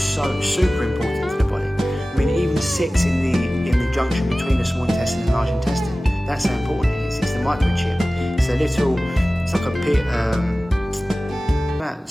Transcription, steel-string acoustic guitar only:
0.00 0.58 G2 medium
0.22 0.60 D3 soft
0.22 0.60 G3 medium
0.22 0.61 B3 medium
0.22 0.61 G4 medium
0.62 0.99 D3 medium
1.00 1.38 D3 medium
1.00 1.38 G3 medium
1.00 1.38 B3 medium
1.00 1.39 G4 medium
1.40 2.14 G2 medium
1.77 1.97 D3 medium
1.77 1.97 G3 medium
1.77 1.97 B3 medium
1.77 1.96 G4 medium
1.97 2.17 B3 medium
1.97 2.16 G4 medium
2.17 2.54 A2 medium
2.56 2.93 G2 medium
2.94 3.69 F2 medium
3.33 3.52 F3 medium
3.33 3.52 A3 medium
3.33 3.53 C4 medium
3.33 3.51 F4 medium
3.52 3.72 C4 medium
3.52 3.71 F4 medium
3.72 4.46 C3 medium
4.10 4.48 F3 medium
4.10 4.48 A3 medium
4.10 4.49 C4 medium
4.10 4.49 F4 medium
4.50 5.24 F2 medium
4.88 5.25 F3 medium
4.88 5.26 A3 medium
4.88 5.26 C4 medium
4.88 5.27 F4 medium
5.27 6.01 C3 medium
5.66 6.03 F3 medium
5.66 6.04 A3 medium
5.66 6.04 C4 medium
5.66 6.04 F4 medium
6.06 6.80 G2 medium
6.44 6.63 D3 medium
6.44 6.63 G3 medium
6.44 6.64 B3 medium
6.44 6.62 G4 medium
6.63 6.83 B3 soft
6.63 6.82 G4 medium
6.83 7.20 D3 medium
7.21 7.59 D3 soft
7.21 7.59 G3 medium
7.21 7.59 B3 medium
7.21 7.60 G4 medium
7.60 8.34 F2 medium
7.99 8.18 F3 medium
7.99 8.18 A3 medium
7.99 8.19 C4 medium
7.99 8.17 F4 medium
8.18 8.38 C4 soft
8.18 8.37 F4 medium
8.38 9.12 C3 medium
8.77 9.14 F3 medium
8.77 9.14 A3 medium
8.77 9.14 C4 medium
8.77 9.15 F4 medium
9.16 9.90 F2 medium
9.55 9.73 F3 medium
9.55 9.74 A3 medium
9.55 9.74 C4 medium
9.55 9.73 F4 medium
9.74 9.94 C4 soft
9.74 9.93 F4 medium
9.94 10.31 E2 medium
10.33 10.69 F2 medium
10.71 11.45 G2 medium
11.10 11.28 D3 medium
11.10 11.29 G3 medium
11.10 11.29 B3 medium
11.10 11.27 G4 medium
11.29 11.49 B3 soft
11.29 11.48 G4 medium
11.49 11.80 D3 medium

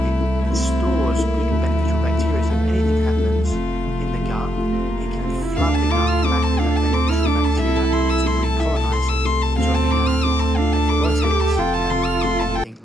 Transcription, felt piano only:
0.00 1.46 C2 soft
0.00 0.39 C3 soft
0.20 0.49 A3 soft
0.20 0.49 E4 soft
0.20 0.49 A4 soft
0.53 0.82 A3 soft
0.53 0.82 E4 soft
0.53 0.82 A4 soft
0.86 1.16 A3 soft
1.18 1.47 A3 soft
1.18 1.47 E4 soft
1.18 1.48 A4 soft
1.51 3.48 D2 medium
1.84 2.37 A2 soft
2.18 2.48 F3 soft
2.18 2.47 A3 soft
2.18 2.48 A4 soft
2.51 2.80 A3 soft
2.51 2.81 A4 soft
2.51 2.81 F5 soft
2.84 3.16 A3 soft
3.17 3.48 A3 soft
3.17 3.48 F4 soft
3.17 3.48 A4 soft
3.51 5.54 F2 soft
3.87 4.42 C3 soft
4.21 4.52 A3 soft
4.21 4.52 F4 soft
4.21 4.52 G4 soft
4.56 4.87 A3 soft
4.56 4.87 F4 soft
4.56 4.87 G4 soft
4.90 5.45 A4 soft
5.25 5.55 A3 soft
5.25 5.55 F4 soft
5.25 5.55 G4 soft
5.60 7.54 D2 medium
5.93 6.46 A2 soft
6.25 6.78 A3 soft
6.60 7.12 F4 soft
6.92 7.45 A4 soft
7.25 7.58 A3 soft
7.57 9.53 C2 medium
7.91 8.44 C3 soft
8.25 8.77 A3 soft
8.60 9.11 E4 soft
8.91 9.44 A4 soft
9.25 9.57 A3 soft
9.57 11.53 D2 medium
9.92 10.44 A2 soft
10.25 10.77 A3 soft
10.59 11.11 F4 soft
10.91 11.44 A4 soft
11.25 11.57 A3 soft
11.57 12.64 F2 medium
11.90 12.43 C3 soft
12.24 12.64 A3 soft
12.56 12.64 F4 medium

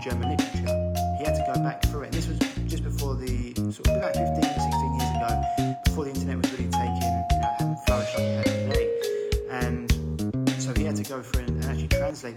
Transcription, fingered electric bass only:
0.11 0.35 F2 medium
0.54 1.14 F2 medium
1.27 1.38 D#2 medium
1.55 1.67 D#3 medium
1.83 1.95 A#1 medium
2.13 2.37 A#1 medium
2.56 3.16 A#1 medium
3.27 3.40 G#1 medium
3.57 3.69 G#2 medium
3.85 3.97 D#2 medium
4.14 4.38 D#2 medium
4.56 5.17 D#2 medium
5.29 5.41 C#2 medium
5.58 5.70 C3 medium
5.86 5.98 F2 loud
6.16 6.40 F2 medium
6.59 7.19 F2 medium
7.30 7.42 D#2 medium
7.60 7.71 D#3 medium
7.88 8.00 G#2 medium
8.17 8.41 G#2 medium
8.46 8.70 G#2 medium
9.61 9.73 D#2 medium
9.90 10.14 D#2 loud
10.19 10.31 G#2 medium
10.33 10.69 C3 medium
10.76 11.00 G#2 loud
11.48 11.84 D#2 medium
11.91 12.03 A#1 medium

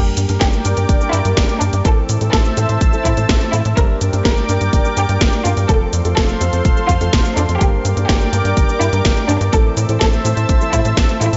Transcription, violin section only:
0.00 0.29 G4 medium
0.41 0.77 G4 medium
1.13 1.49 E4 medium
1.61 1.79 D4 medium
1.85 2.21 A4 medium
2.33 2.69 A4 medium
3.05 3.41 E4 medium
3.53 3.71 E4 medium
3.77 4.13 A#4 medium
4.25 4.61 A#4 medium
4.97 5.33 G4 medium
5.45 5.63 F4 medium
5.69 6.05 A4 medium
6.17 6.53 A4 medium
6.89 7.25 F4 medium
7.37 7.55 D4 medium
7.61 7.97 G4 medium
8.09 8.45 G4 medium
8.81 9.17 E4 medium
9.29 9.47 D4 medium
9.53 9.89 A4 medium
10.01 10.37 A4 medium
10.73 11.09 E4 medium
11.21 11.37 E4 medium

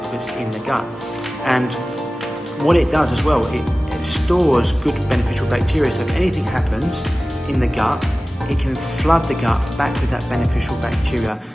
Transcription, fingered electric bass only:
2.95 3.30 D#2 loud
3.32 3.65 D#2 loud
3.67 3.89 D#2 loud
3.91 4.13 D#2 loud
4.16 4.51 D#2 medium
4.53 4.61 D#2 loud
4.88 5.23 G1 medium
5.26 5.59 G1 loud
5.61 5.83 G1 loud
5.85 6.07 G2 loud
6.47 6.80 F1 loud
6.82 7.17 F1 loud
7.20 7.52 F1 loud
7.54 7.76 F1 loud
7.78 8.01 F2 medium
8.03 8.38 F2 loud
8.41 8.73 A#1 loud
8.75 9.10 A#1 loud
9.13 9.46 A#1 loud
9.48 9.83 A#1 medium
9.86 10.31 A#1 medium
10.34 10.67 D#2 loud
10.69 11.04 D#2 loud
11.07 11.28 D#2 loud

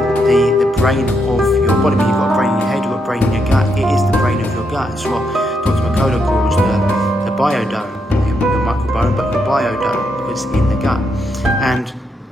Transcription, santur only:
0.00 2.05 D#4 medium
0.00 0.09 G4 medium
0.00 1.74 B4 medium
0.10 0.16 G4 medium
0.17 0.24 G4 medium
0.25 0.33 G4 medium
0.33 1.38 G4 medium
1.39 4.52 G4 medium
1.68 5.68 C4 medium
1.99 2.36 D4 medium
2.30 5.91 D#4 medium
3.83 6.20 F4 medium
4.13 6.51 C5 loud
5.05 8.18 G4 medium
5.35 6.88 D#5 medium
6.20 9.57 F4 soft
6.27 6.88 D#4 medium
6.51 6.63 C5 medium
6.57 6.95 B4 medium
6.82 9.25 D5 medium
6.89 8.48 C5 medium
8.42 8.94 B4 medium
8.88 9.60 C5 medium
9.19 9.41 D#5 medium
9.35 11.80 D5 medium
9.60 9.86 C5 medium
9.80 10.01 B4 medium
9.95 11.81 C5 medium
11.45 11.81 G5 loud

